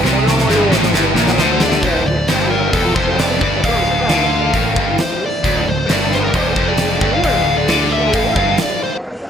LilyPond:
<<
  \new Staff \with { instrumentName = "Lead electric guitar" } { \time 4/4 \key d \minor \tempo 4 = 133 r2. c''8 d''8 | c''8 d''8 c''8 bes'8 a'8 c''8 d''8 d''8 | f''2. c''8 d''8~ | d''8 c''8 d''8 c''16 bes'16 c''8. d''4 f''16 |
f''8. d''16 d''8 e''8 f''4 d''8 c''8 | }
  \new Staff \with { instrumentName = "Overdriven electric guitar" } { \clef bass \time 4/4 \key d \minor c4 g,8 a,8 g,8 bes,8 d4 | r1 | r1 | r1 |
r1 | }
  \new Staff \with { instrumentName = "Distorted electric guitar" } { \clef bass \time 4/4 \key d \minor c4 g,8 a,8 g,8 bes,8 d4 | d,8 d,8 g,4 e,8 f,4 g,8 | d,4 d4 a,8 g,8 r4 | d,8 d,8 g,4 e,8 f,4 g,8 |
d,4 d4 a,8 g,8 r4 | }
  \new Staff \with { instrumentName = "Overdriven electric guitar" } { \clef bass \time 4/4 \key d \minor c4 g,8 a,8 g,8 bes,8 d4 | d,8 d,8 g,4 e,8 f,4 g,8 | d,4 d4 a,8 g,8 r4 | d,8 d,8 g,4 e,8 f,4 g,8 |
d,4 d4 a,8 g,8 r4 | }
  \new Staff \with { instrumentName = "Picked electric bass" } { \clef bass \time 4/4 \key d \minor c,4 g,,8 a,,8 g,,8 bes,,8 d,4 | d,,8 d,,8 g,,4 e,,8 f,,4 g,,8 | d,,4 d,4 a,,8 g,,8 r4 | d,,8 d,,8 g,,4 e,,8 f,,4 g,,8 |
d,,4 d,4 a,,8 g,,8 r4 | }
  \new DrumStaff \with { instrumentName = "Drums" } \drummode { \time 4/4 sn8 sn16 sn16 sn8 sn16 sn16 sn8 sn16 sn16 sn8 sn16 sn16 | <hho bd>4 <hho sn>4 <hho bd>8 bd8 <hho sn>8 bd8 | <hho bd>4 <hho sn>4 <hho bd>8 bd8 <hho sn>4 | <hho bd>4 <hho sn>8 sn8 <hho bd>8 bd8 <hho sn>8 bd8 |
<hho bd>4 <hho sn>4 <hho bd>8 bd8 <hho sn>4 | }
>>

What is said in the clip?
un monólogo, tengo que buscar la manera de que este chiste así sea así, o tengo que sacarlo. Y me dice, no sé qué, muy bueno. Yo digo, bueno, pero